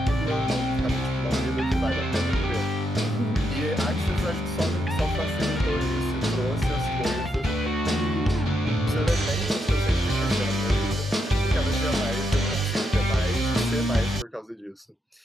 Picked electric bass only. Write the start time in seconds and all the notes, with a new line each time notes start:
0.07 A1
0.48 B1
0.89 C2
1.30 D2
1.72 E2
2.13 F2
2.54 G2
2.95 A2
3.36 G2
3.77 E2
4.18 D2
4.59 F2
4.99 E2
5.40 D2
5.81 C2
6.22 A1
6.63 B1
7.04 C2
7.45 D2
7.85 E2
8.26 F#2
8.67 A2
9.08 G1
9.28 G1
9.69 G2
9.89 F1
10.09 C2
10.29 G1
10.70 G1
10.91 G1
11.31 G2
11.52 F1
11.71 C2
11.92 G1
12.33 G1
12.53 G1
12.93 G2
13.14 F1
13.34 C2
13.55 A#1
13.95 G1
14.16 G1